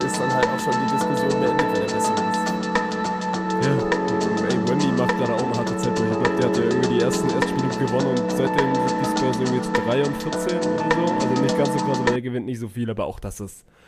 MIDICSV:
0, 0, Header, 1, 6, 480
1, 0, Start_track
1, 0, Tempo, 582524
1, 831, Time_signature, 4, 2, 24, 8
1, 10017, End_track
2, 0, Start_track
2, 0, Title_t, "Synth texture"
2, 0, Program_c, 0, 99
2, 0, Note_on_c, 0, 69, 92
2, 10017, Note_off_c, 0, 69, 0
2, 10017, End_track
3, 0, Start_track
3, 0, Title_t, "Tine electric piano"
3, 0, Program_c, 1, 4
3, 0, Control_c, 1, 64, 127
3, 0, Note_on_c, 1, 57, 86
3, 0, Note_on_c, 1, 63, 79
3, 0, Note_on_c, 1, 71, 87
3, 0, Note_on_c, 1, 81, 98
3, 806, Note_off_c, 1, 63, 0
3, 814, Note_off_c, 1, 81, 0
3, 820, Note_off_c, 1, 57, 0
3, 820, Note_on_c, 1, 57, 84
3, 828, Note_on_c, 1, 63, 75
3, 838, Note_off_c, 1, 71, 0
3, 838, Note_on_c, 1, 71, 86
3, 1168, Note_off_c, 1, 57, 0
3, 1172, Note_off_c, 1, 63, 0
3, 1177, Note_off_c, 1, 71, 0
3, 1208, Note_on_c, 1, 63, 74
3, 1224, Note_on_c, 1, 81, 93
3, 2727, Note_off_c, 1, 63, 0
3, 2735, Note_off_c, 1, 81, 0
3, 2746, Note_on_c, 1, 54, 85
3, 2753, Note_on_c, 1, 64, 78
3, 2762, Note_on_c, 1, 69, 91
3, 2763, Control_c, 1, 64, 0
3, 2910, Control_c, 1, 64, 127
3, 3091, Note_off_c, 1, 54, 0
3, 3095, Note_off_c, 1, 64, 0
3, 3099, Note_off_c, 1, 69, 0
3, 3113, Note_on_c, 1, 54, 88
3, 3129, Note_on_c, 1, 64, 77
3, 3146, Note_on_c, 1, 68, 98
3, 4639, Note_off_c, 1, 54, 0
3, 4647, Note_off_c, 1, 64, 0
3, 4656, Note_off_c, 1, 68, 0
3, 4664, Note_on_c, 1, 54, 82
3, 4671, Note_on_c, 1, 64, 76
3, 4677, Note_on_c, 1, 69, 86
3, 5010, Note_off_c, 1, 54, 0
3, 5013, Note_off_c, 1, 64, 0
3, 5017, Note_off_c, 1, 69, 0
3, 5028, Note_on_c, 1, 54, 88
3, 5047, Note_on_c, 1, 64, 80
3, 5062, Note_on_c, 1, 68, 91
3, 6557, Note_off_c, 1, 54, 0
3, 6566, Note_off_c, 1, 64, 0
3, 6574, Note_off_c, 1, 68, 0
3, 6582, Note_on_c, 1, 57, 88
3, 6589, Note_on_c, 1, 63, 74
3, 6597, Note_on_c, 1, 71, 95
3, 6600, Control_c, 1, 64, 0
3, 6731, Control_c, 1, 64, 127
3, 6929, Note_off_c, 1, 57, 0
3, 6932, Note_off_c, 1, 63, 0
3, 6937, Note_off_c, 1, 71, 0
3, 6963, Note_on_c, 1, 63, 78
3, 6979, Note_on_c, 1, 81, 97
3, 8484, Note_off_c, 1, 63, 0
3, 8492, Note_off_c, 1, 81, 0
3, 8503, Note_on_c, 1, 57, 85
3, 8512, Note_on_c, 1, 63, 78
3, 8519, Note_on_c, 1, 71, 97
3, 8849, Note_off_c, 1, 57, 0
3, 8854, Note_off_c, 1, 63, 0
3, 8858, Note_off_c, 1, 71, 0
3, 8887, Note_on_c, 1, 63, 82
3, 8904, Note_on_c, 1, 81, 95
3, 10017, Note_off_c, 1, 63, 0
3, 10017, Note_off_c, 1, 81, 0
3, 10017, End_track
4, 0, Start_track
4, 0, Title_t, "Kalimba"
4, 0, Program_c, 2, 108
4, 113, Note_on_c, 2, 51, 72
4, 341, Note_off_c, 2, 51, 0
4, 353, Note_on_c, 2, 57, 79
4, 480, Note_off_c, 2, 57, 0
4, 594, Note_on_c, 2, 57, 74
4, 721, Note_off_c, 2, 57, 0
4, 832, Note_on_c, 2, 54, 101
4, 960, Note_off_c, 2, 54, 0
4, 1073, Note_on_c, 2, 51, 73
4, 1302, Note_off_c, 2, 51, 0
4, 1312, Note_on_c, 2, 61, 81
4, 1541, Note_off_c, 2, 61, 0
4, 1550, Note_on_c, 2, 57, 70
4, 1679, Note_off_c, 2, 57, 0
4, 1683, Note_on_c, 2, 56, 75
4, 1784, Note_off_c, 2, 56, 0
4, 1789, Note_on_c, 2, 54, 93
4, 1919, Note_off_c, 2, 54, 0
4, 2029, Note_on_c, 2, 54, 96
4, 2151, Note_off_c, 2, 54, 0
4, 2267, Note_on_c, 2, 56, 96
4, 2391, Note_off_c, 2, 56, 0
4, 2509, Note_on_c, 2, 54, 97
4, 2587, Note_off_c, 2, 54, 0
4, 2746, Note_on_c, 2, 54, 98
4, 2877, Note_off_c, 2, 54, 0
4, 2987, Note_on_c, 2, 52, 70
4, 3218, Note_off_c, 2, 52, 0
4, 3228, Note_on_c, 2, 61, 79
4, 3459, Note_off_c, 2, 61, 0
4, 3471, Note_on_c, 2, 57, 74
4, 3599, Note_off_c, 2, 57, 0
4, 3603, Note_on_c, 2, 56, 73
4, 3704, Note_off_c, 2, 56, 0
4, 3706, Note_on_c, 2, 54, 94
4, 3837, Note_off_c, 2, 54, 0
4, 3948, Note_on_c, 2, 52, 70
4, 4179, Note_off_c, 2, 52, 0
4, 4187, Note_on_c, 2, 57, 77
4, 4317, Note_off_c, 2, 57, 0
4, 4429, Note_on_c, 2, 57, 74
4, 4558, Note_off_c, 2, 57, 0
4, 4672, Note_on_c, 2, 54, 95
4, 4800, Note_off_c, 2, 54, 0
4, 4914, Note_on_c, 2, 52, 75
4, 5142, Note_off_c, 2, 52, 0
4, 5150, Note_on_c, 2, 61, 71
4, 5380, Note_off_c, 2, 61, 0
4, 5388, Note_on_c, 2, 57, 76
4, 5518, Note_off_c, 2, 57, 0
4, 5524, Note_on_c, 2, 56, 67
4, 5625, Note_off_c, 2, 56, 0
4, 5631, Note_on_c, 2, 54, 95
4, 5760, Note_off_c, 2, 54, 0
4, 5871, Note_on_c, 2, 52, 80
4, 6100, Note_off_c, 2, 52, 0
4, 6110, Note_on_c, 2, 57, 77
4, 6239, Note_off_c, 2, 57, 0
4, 6345, Note_on_c, 2, 57, 76
4, 6477, Note_off_c, 2, 57, 0
4, 6587, Note_on_c, 2, 54, 93
4, 6717, Note_off_c, 2, 54, 0
4, 6828, Note_on_c, 2, 51, 69
4, 7059, Note_off_c, 2, 51, 0
4, 7068, Note_on_c, 2, 61, 78
4, 7299, Note_off_c, 2, 61, 0
4, 7308, Note_on_c, 2, 57, 76
4, 7438, Note_off_c, 2, 57, 0
4, 7446, Note_on_c, 2, 56, 76
4, 7546, Note_off_c, 2, 56, 0
4, 7548, Note_on_c, 2, 54, 98
4, 7678, Note_off_c, 2, 54, 0
4, 7788, Note_on_c, 2, 51, 74
4, 8019, Note_off_c, 2, 51, 0
4, 8025, Note_on_c, 2, 57, 78
4, 8157, Note_off_c, 2, 57, 0
4, 8270, Note_on_c, 2, 57, 76
4, 8399, Note_off_c, 2, 57, 0
4, 8512, Note_on_c, 2, 54, 99
4, 8640, Note_off_c, 2, 54, 0
4, 8748, Note_on_c, 2, 51, 70
4, 8979, Note_off_c, 2, 51, 0
4, 8985, Note_on_c, 2, 61, 81
4, 9217, Note_off_c, 2, 61, 0
4, 9230, Note_on_c, 2, 57, 77
4, 9359, Note_off_c, 2, 57, 0
4, 9359, Note_on_c, 2, 56, 73
4, 9462, Note_off_c, 2, 56, 0
4, 9467, Note_on_c, 2, 54, 103
4, 9597, Note_off_c, 2, 54, 0
4, 9705, Note_on_c, 2, 51, 74
4, 9938, Note_off_c, 2, 51, 0
4, 9951, Note_on_c, 2, 57, 78
4, 10017, Note_off_c, 2, 57, 0
4, 10017, End_track
5, 0, Start_track
5, 0, Title_t, "Analog synth bass"
5, 0, Program_c, 3, 38
5, 109, Note_on_c, 3, 30, 88
5, 217, Note_off_c, 3, 30, 0
5, 588, Note_on_c, 3, 30, 102
5, 696, Note_off_c, 3, 30, 0
5, 1068, Note_on_c, 3, 35, 96
5, 1639, Note_off_c, 3, 35, 0
5, 1686, Note_on_c, 3, 35, 80
5, 1769, Note_off_c, 3, 35, 0
5, 2034, Note_on_c, 3, 33, 102
5, 2169, Note_on_c, 3, 30, 82
5, 2181, Note_off_c, 3, 33, 0
5, 2477, Note_off_c, 3, 30, 0
5, 2512, Note_on_c, 3, 30, 93
5, 2956, Note_off_c, 3, 30, 0
5, 2996, Note_on_c, 3, 30, 98
5, 3563, Note_off_c, 3, 30, 0
5, 3608, Note_on_c, 3, 30, 76
5, 3690, Note_off_c, 3, 30, 0
5, 3713, Note_on_c, 3, 30, 76
5, 3908, Note_off_c, 3, 30, 0
5, 3953, Note_on_c, 3, 37, 82
5, 4058, Note_off_c, 3, 37, 0
5, 4431, Note_on_c, 3, 42, 105
5, 4538, Note_off_c, 3, 42, 0
5, 4912, Note_on_c, 3, 30, 97
5, 5481, Note_off_c, 3, 30, 0
5, 5525, Note_on_c, 3, 30, 74
5, 5608, Note_off_c, 3, 30, 0
5, 5868, Note_on_c, 3, 28, 104
5, 6003, Note_on_c, 3, 42, 81
5, 6016, Note_off_c, 3, 28, 0
5, 6314, Note_off_c, 3, 42, 0
5, 6349, Note_on_c, 3, 35, 100
5, 6795, Note_off_c, 3, 35, 0
5, 6827, Note_on_c, 3, 35, 102
5, 7399, Note_off_c, 3, 35, 0
5, 7445, Note_on_c, 3, 35, 79
5, 7528, Note_off_c, 3, 35, 0
5, 7549, Note_on_c, 3, 35, 84
5, 7746, Note_off_c, 3, 35, 0
5, 7789, Note_on_c, 3, 30, 88
5, 7897, Note_off_c, 3, 30, 0
5, 8270, Note_on_c, 3, 30, 108
5, 8377, Note_off_c, 3, 30, 0
5, 8750, Note_on_c, 3, 35, 101
5, 9320, Note_off_c, 3, 35, 0
5, 9362, Note_on_c, 3, 35, 78
5, 9447, Note_off_c, 3, 35, 0
5, 10017, End_track
6, 0, Start_track
6, 0, Title_t, "Drums"
6, 8, Note_on_c, 9, 42, 42
6, 12, Note_on_c, 9, 82, 23
6, 91, Note_off_c, 9, 42, 0
6, 95, Note_off_c, 9, 82, 0
6, 114, Note_on_c, 9, 82, 82
6, 196, Note_off_c, 9, 82, 0
6, 247, Note_on_c, 9, 82, 35
6, 329, Note_off_c, 9, 82, 0
6, 352, Note_on_c, 9, 37, 97
6, 352, Note_on_c, 9, 42, 64
6, 356, Note_on_c, 9, 82, 44
6, 434, Note_off_c, 9, 37, 0
6, 434, Note_off_c, 9, 42, 0
6, 438, Note_off_c, 9, 82, 0
6, 486, Note_on_c, 9, 36, 103
6, 487, Note_on_c, 9, 42, 39
6, 491, Note_on_c, 9, 82, 21
6, 568, Note_off_c, 9, 36, 0
6, 570, Note_off_c, 9, 42, 0
6, 573, Note_off_c, 9, 82, 0
6, 594, Note_on_c, 9, 82, 80
6, 677, Note_off_c, 9, 82, 0
6, 727, Note_on_c, 9, 42, 30
6, 731, Note_on_c, 9, 82, 36
6, 809, Note_off_c, 9, 42, 0
6, 813, Note_off_c, 9, 82, 0
6, 831, Note_on_c, 9, 36, 117
6, 833, Note_on_c, 9, 42, 63
6, 836, Note_on_c, 9, 82, 47
6, 914, Note_off_c, 9, 36, 0
6, 915, Note_off_c, 9, 42, 0
6, 919, Note_off_c, 9, 82, 0
6, 966, Note_on_c, 9, 42, 42
6, 970, Note_on_c, 9, 82, 23
6, 1048, Note_off_c, 9, 42, 0
6, 1052, Note_off_c, 9, 82, 0
6, 1074, Note_on_c, 9, 82, 82
6, 1156, Note_off_c, 9, 82, 0
6, 1207, Note_on_c, 9, 36, 103
6, 1207, Note_on_c, 9, 82, 33
6, 1289, Note_off_c, 9, 36, 0
6, 1290, Note_off_c, 9, 82, 0
6, 1310, Note_on_c, 9, 37, 95
6, 1310, Note_on_c, 9, 42, 66
6, 1314, Note_on_c, 9, 82, 49
6, 1393, Note_off_c, 9, 37, 0
6, 1393, Note_off_c, 9, 42, 0
6, 1396, Note_off_c, 9, 82, 0
6, 1444, Note_on_c, 9, 42, 38
6, 1448, Note_on_c, 9, 82, 21
6, 1527, Note_off_c, 9, 42, 0
6, 1530, Note_off_c, 9, 82, 0
6, 1553, Note_on_c, 9, 82, 72
6, 1635, Note_off_c, 9, 82, 0
6, 1685, Note_on_c, 9, 42, 29
6, 1689, Note_on_c, 9, 82, 36
6, 1767, Note_off_c, 9, 42, 0
6, 1771, Note_off_c, 9, 82, 0
6, 1788, Note_on_c, 9, 42, 63
6, 1792, Note_on_c, 9, 82, 46
6, 1871, Note_off_c, 9, 42, 0
6, 1874, Note_off_c, 9, 82, 0
6, 1927, Note_on_c, 9, 42, 38
6, 1931, Note_on_c, 9, 82, 22
6, 2009, Note_off_c, 9, 42, 0
6, 2013, Note_off_c, 9, 82, 0
6, 2033, Note_on_c, 9, 82, 73
6, 2115, Note_off_c, 9, 82, 0
6, 2166, Note_on_c, 9, 42, 26
6, 2170, Note_on_c, 9, 82, 33
6, 2249, Note_off_c, 9, 42, 0
6, 2252, Note_off_c, 9, 82, 0
6, 2269, Note_on_c, 9, 37, 94
6, 2269, Note_on_c, 9, 42, 60
6, 2273, Note_on_c, 9, 82, 43
6, 2351, Note_off_c, 9, 37, 0
6, 2351, Note_off_c, 9, 42, 0
6, 2355, Note_off_c, 9, 82, 0
6, 2404, Note_on_c, 9, 42, 37
6, 2408, Note_on_c, 9, 82, 20
6, 2487, Note_off_c, 9, 42, 0
6, 2490, Note_off_c, 9, 82, 0
6, 2512, Note_on_c, 9, 36, 104
6, 2513, Note_on_c, 9, 82, 74
6, 2595, Note_off_c, 9, 36, 0
6, 2596, Note_off_c, 9, 82, 0
6, 2648, Note_on_c, 9, 42, 31
6, 2652, Note_on_c, 9, 82, 36
6, 2731, Note_off_c, 9, 42, 0
6, 2734, Note_off_c, 9, 82, 0
6, 2752, Note_on_c, 9, 36, 113
6, 2753, Note_on_c, 9, 42, 66
6, 2757, Note_on_c, 9, 82, 42
6, 2834, Note_off_c, 9, 36, 0
6, 2835, Note_off_c, 9, 42, 0
6, 2839, Note_off_c, 9, 82, 0
6, 2885, Note_on_c, 9, 42, 40
6, 2889, Note_on_c, 9, 82, 23
6, 2967, Note_off_c, 9, 42, 0
6, 2971, Note_off_c, 9, 82, 0
6, 2990, Note_on_c, 9, 82, 85
6, 3073, Note_off_c, 9, 82, 0
6, 3127, Note_on_c, 9, 36, 102
6, 3127, Note_on_c, 9, 82, 31
6, 3209, Note_off_c, 9, 36, 0
6, 3210, Note_off_c, 9, 82, 0
6, 3229, Note_on_c, 9, 37, 89
6, 3229, Note_on_c, 9, 42, 64
6, 3232, Note_on_c, 9, 82, 44
6, 3311, Note_off_c, 9, 37, 0
6, 3311, Note_off_c, 9, 42, 0
6, 3315, Note_off_c, 9, 82, 0
6, 3364, Note_on_c, 9, 42, 36
6, 3368, Note_on_c, 9, 82, 19
6, 3446, Note_off_c, 9, 42, 0
6, 3450, Note_off_c, 9, 82, 0
6, 3470, Note_on_c, 9, 82, 75
6, 3552, Note_off_c, 9, 82, 0
6, 3603, Note_on_c, 9, 42, 31
6, 3606, Note_on_c, 9, 82, 34
6, 3685, Note_off_c, 9, 42, 0
6, 3689, Note_off_c, 9, 82, 0
6, 3711, Note_on_c, 9, 42, 63
6, 3715, Note_on_c, 9, 82, 42
6, 3794, Note_off_c, 9, 42, 0
6, 3797, Note_off_c, 9, 82, 0
6, 3848, Note_on_c, 9, 42, 42
6, 3851, Note_on_c, 9, 82, 21
6, 3930, Note_off_c, 9, 42, 0
6, 3934, Note_off_c, 9, 82, 0
6, 3956, Note_on_c, 9, 82, 72
6, 4038, Note_off_c, 9, 82, 0
6, 4095, Note_on_c, 9, 82, 30
6, 4177, Note_off_c, 9, 82, 0
6, 4195, Note_on_c, 9, 37, 91
6, 4195, Note_on_c, 9, 42, 62
6, 4199, Note_on_c, 9, 82, 43
6, 4277, Note_off_c, 9, 37, 0
6, 4277, Note_off_c, 9, 42, 0
6, 4281, Note_off_c, 9, 82, 0
6, 4325, Note_on_c, 9, 36, 105
6, 4331, Note_on_c, 9, 42, 37
6, 4335, Note_on_c, 9, 82, 20
6, 4408, Note_off_c, 9, 36, 0
6, 4414, Note_off_c, 9, 42, 0
6, 4417, Note_off_c, 9, 82, 0
6, 4436, Note_on_c, 9, 82, 67
6, 4518, Note_off_c, 9, 82, 0
6, 4566, Note_on_c, 9, 42, 30
6, 4570, Note_on_c, 9, 82, 32
6, 4648, Note_off_c, 9, 42, 0
6, 4652, Note_off_c, 9, 82, 0
6, 4669, Note_on_c, 9, 36, 109
6, 4673, Note_on_c, 9, 42, 67
6, 4677, Note_on_c, 9, 82, 42
6, 4752, Note_off_c, 9, 36, 0
6, 4755, Note_off_c, 9, 42, 0
6, 4759, Note_off_c, 9, 82, 0
6, 4806, Note_on_c, 9, 42, 47
6, 4810, Note_on_c, 9, 82, 21
6, 4889, Note_off_c, 9, 42, 0
6, 4893, Note_off_c, 9, 82, 0
6, 4914, Note_on_c, 9, 82, 79
6, 4996, Note_off_c, 9, 82, 0
6, 5044, Note_on_c, 9, 36, 96
6, 5049, Note_on_c, 9, 82, 33
6, 5126, Note_off_c, 9, 36, 0
6, 5131, Note_off_c, 9, 82, 0
6, 5149, Note_on_c, 9, 37, 94
6, 5149, Note_on_c, 9, 42, 65
6, 5153, Note_on_c, 9, 82, 45
6, 5232, Note_off_c, 9, 37, 0
6, 5232, Note_off_c, 9, 42, 0
6, 5235, Note_off_c, 9, 82, 0
6, 5287, Note_on_c, 9, 42, 40
6, 5291, Note_on_c, 9, 82, 20
6, 5369, Note_off_c, 9, 42, 0
6, 5373, Note_off_c, 9, 82, 0
6, 5392, Note_on_c, 9, 82, 65
6, 5474, Note_off_c, 9, 82, 0
6, 5528, Note_on_c, 9, 42, 32
6, 5532, Note_on_c, 9, 82, 31
6, 5610, Note_off_c, 9, 42, 0
6, 5614, Note_off_c, 9, 82, 0
6, 5632, Note_on_c, 9, 42, 67
6, 5635, Note_on_c, 9, 82, 42
6, 5714, Note_off_c, 9, 42, 0
6, 5718, Note_off_c, 9, 82, 0
6, 5768, Note_on_c, 9, 42, 42
6, 5772, Note_on_c, 9, 82, 22
6, 5850, Note_off_c, 9, 42, 0
6, 5854, Note_off_c, 9, 82, 0
6, 5875, Note_on_c, 9, 82, 72
6, 5957, Note_off_c, 9, 82, 0
6, 6009, Note_on_c, 9, 42, 30
6, 6012, Note_on_c, 9, 82, 32
6, 6091, Note_off_c, 9, 42, 0
6, 6095, Note_off_c, 9, 82, 0
6, 6114, Note_on_c, 9, 37, 92
6, 6114, Note_on_c, 9, 42, 66
6, 6118, Note_on_c, 9, 82, 42
6, 6197, Note_off_c, 9, 37, 0
6, 6197, Note_off_c, 9, 42, 0
6, 6201, Note_off_c, 9, 82, 0
6, 6253, Note_on_c, 9, 42, 39
6, 6257, Note_on_c, 9, 82, 21
6, 6335, Note_off_c, 9, 42, 0
6, 6339, Note_off_c, 9, 82, 0
6, 6350, Note_on_c, 9, 36, 93
6, 6358, Note_on_c, 9, 82, 70
6, 6432, Note_off_c, 9, 36, 0
6, 6441, Note_off_c, 9, 82, 0
6, 6489, Note_on_c, 9, 42, 30
6, 6493, Note_on_c, 9, 82, 33
6, 6572, Note_off_c, 9, 42, 0
6, 6576, Note_off_c, 9, 82, 0
6, 6589, Note_on_c, 9, 36, 110
6, 6593, Note_on_c, 9, 42, 72
6, 6597, Note_on_c, 9, 82, 41
6, 6671, Note_off_c, 9, 36, 0
6, 6676, Note_off_c, 9, 42, 0
6, 6680, Note_off_c, 9, 82, 0
6, 6730, Note_on_c, 9, 42, 45
6, 6734, Note_on_c, 9, 82, 22
6, 6812, Note_off_c, 9, 42, 0
6, 6816, Note_off_c, 9, 82, 0
6, 6837, Note_on_c, 9, 82, 78
6, 6919, Note_off_c, 9, 82, 0
6, 6965, Note_on_c, 9, 36, 100
6, 6974, Note_on_c, 9, 82, 32
6, 7047, Note_off_c, 9, 36, 0
6, 7056, Note_off_c, 9, 82, 0
6, 7074, Note_on_c, 9, 37, 105
6, 7074, Note_on_c, 9, 42, 69
6, 7078, Note_on_c, 9, 82, 41
6, 7156, Note_off_c, 9, 37, 0
6, 7156, Note_off_c, 9, 42, 0
6, 7160, Note_off_c, 9, 82, 0
6, 7207, Note_on_c, 9, 42, 42
6, 7211, Note_on_c, 9, 82, 19
6, 7290, Note_off_c, 9, 42, 0
6, 7293, Note_off_c, 9, 82, 0
6, 7318, Note_on_c, 9, 82, 67
6, 7400, Note_off_c, 9, 82, 0
6, 7450, Note_on_c, 9, 42, 32
6, 7454, Note_on_c, 9, 82, 32
6, 7533, Note_off_c, 9, 42, 0
6, 7536, Note_off_c, 9, 82, 0
6, 7557, Note_on_c, 9, 42, 74
6, 7560, Note_on_c, 9, 82, 43
6, 7639, Note_off_c, 9, 42, 0
6, 7643, Note_off_c, 9, 82, 0
6, 7691, Note_on_c, 9, 42, 47
6, 7695, Note_on_c, 9, 82, 20
6, 7773, Note_off_c, 9, 42, 0
6, 7777, Note_off_c, 9, 82, 0
6, 7796, Note_on_c, 9, 82, 71
6, 7878, Note_off_c, 9, 82, 0
6, 7935, Note_on_c, 9, 82, 29
6, 8018, Note_off_c, 9, 82, 0
6, 8033, Note_on_c, 9, 37, 98
6, 8033, Note_on_c, 9, 42, 69
6, 8037, Note_on_c, 9, 82, 42
6, 8115, Note_off_c, 9, 37, 0
6, 8115, Note_off_c, 9, 42, 0
6, 8119, Note_off_c, 9, 82, 0
6, 8165, Note_on_c, 9, 36, 94
6, 8170, Note_on_c, 9, 42, 41
6, 8174, Note_on_c, 9, 82, 18
6, 8247, Note_off_c, 9, 36, 0
6, 8253, Note_off_c, 9, 42, 0
6, 8256, Note_off_c, 9, 82, 0
6, 8276, Note_on_c, 9, 82, 69
6, 8358, Note_off_c, 9, 82, 0
6, 8406, Note_on_c, 9, 42, 31
6, 8410, Note_on_c, 9, 82, 34
6, 8489, Note_off_c, 9, 42, 0
6, 8492, Note_off_c, 9, 82, 0
6, 8509, Note_on_c, 9, 42, 70
6, 8510, Note_on_c, 9, 36, 106
6, 8513, Note_on_c, 9, 82, 43
6, 8592, Note_off_c, 9, 36, 0
6, 8592, Note_off_c, 9, 42, 0
6, 8596, Note_off_c, 9, 82, 0
6, 8645, Note_on_c, 9, 42, 46
6, 8648, Note_on_c, 9, 82, 22
6, 8727, Note_off_c, 9, 42, 0
6, 8731, Note_off_c, 9, 82, 0
6, 8754, Note_on_c, 9, 82, 79
6, 8836, Note_off_c, 9, 82, 0
6, 8883, Note_on_c, 9, 36, 99
6, 8883, Note_on_c, 9, 42, 32
6, 8887, Note_on_c, 9, 82, 33
6, 8966, Note_off_c, 9, 36, 0
6, 8966, Note_off_c, 9, 42, 0
6, 8970, Note_off_c, 9, 82, 0
6, 8988, Note_on_c, 9, 37, 104
6, 8988, Note_on_c, 9, 42, 71
6, 8992, Note_on_c, 9, 82, 42
6, 9070, Note_off_c, 9, 37, 0
6, 9070, Note_off_c, 9, 42, 0
6, 9074, Note_off_c, 9, 82, 0
6, 9125, Note_on_c, 9, 42, 41
6, 9128, Note_on_c, 9, 82, 20
6, 9207, Note_off_c, 9, 42, 0
6, 9211, Note_off_c, 9, 82, 0
6, 9232, Note_on_c, 9, 82, 73
6, 9314, Note_off_c, 9, 82, 0
6, 9361, Note_on_c, 9, 42, 33
6, 9365, Note_on_c, 9, 82, 30
6, 9444, Note_off_c, 9, 42, 0
6, 9447, Note_off_c, 9, 82, 0
6, 9466, Note_on_c, 9, 42, 73
6, 9470, Note_on_c, 9, 82, 43
6, 9549, Note_off_c, 9, 42, 0
6, 9552, Note_off_c, 9, 82, 0
6, 9602, Note_on_c, 9, 42, 45
6, 9605, Note_on_c, 9, 82, 21
6, 9684, Note_off_c, 9, 42, 0
6, 9688, Note_off_c, 9, 82, 0
6, 9709, Note_on_c, 9, 82, 69
6, 9791, Note_off_c, 9, 82, 0
6, 9840, Note_on_c, 9, 42, 31
6, 9844, Note_on_c, 9, 82, 32
6, 9923, Note_off_c, 9, 42, 0
6, 9926, Note_off_c, 9, 82, 0
6, 9947, Note_on_c, 9, 37, 94
6, 9947, Note_on_c, 9, 42, 65
6, 9951, Note_on_c, 9, 82, 42
6, 10017, Note_off_c, 9, 37, 0
6, 10017, Note_off_c, 9, 42, 0
6, 10017, Note_off_c, 9, 82, 0
6, 10017, End_track
0, 0, End_of_file